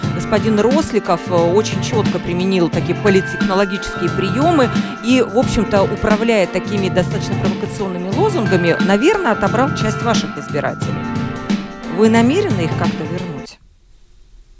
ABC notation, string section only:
X:1
M:4/4
L:1/8
Q:"Swing 16ths" 1/4=89
K:Gdor
V:1 name="String section"
[B,CFA]2 z [B,CFA]2 [B,CFA]3 | [A,EFG]2 z [A,EFG]2 [A,EFG]2 z | [B,CFA]2 z [B,CFA]2 [B,CFA]3 | [A,EFG]2 z [A,EFG]2 [A,EFG]2 z |
[B,CFA]2 z [B,CFA]2 [B,CFA]3 |]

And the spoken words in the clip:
господин Росликов э, очень четко применил такие политтехнологические приемы и, в общем-то, управляя такими достаточно провокационными лозунгами, наверное, отобрал часть ваших избирателей. Вы намерены их как-то вернуть?